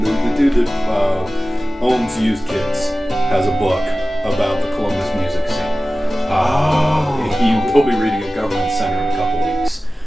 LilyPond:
<<
  \new Staff \with { instrumentName = "Lead electric guitar" } { \time 4/4 \key d \mixolydian \tempo 4 = 99 r1 | d''4 fis''4 e''4 d''8 d''8~ | d''2. r4 | \key g \lydian g''4. r8 fis''2 | }
  \new Staff \with { instrumentName = "Twelve-string acoustic guitar" } { \time 4/4 \key d \mixolydian <d e a d' fis'>8 <a d' fis'>8 <d e a d' fis'>4 <e a d' fis'>8 <a d' fis'>8 <d e a d' fis'>8 <a d' fis'>8 | <c g c' d' g'>8 <c' d' g'>8 <c g c' d' g'>4 <g c' d' g'>8 <c' d' g'>8 <c g c' d' g'>8 <c' d' g'>8 | <d a c' fis' a'>8 <c' fis' a'>8 <d a c' fis' a'>4 <a c' fis' a'>8 <c' fis' a'>8 <d a c' fis' a'>8 <c' fis' a'>8 | \key g \lydian <g d' g' b'>4 <g d' g' b'>8 <d' g' b'>8 <g d' g' b'>4 <g d' g' b'>8 <cis' e' b'>8 | }
>>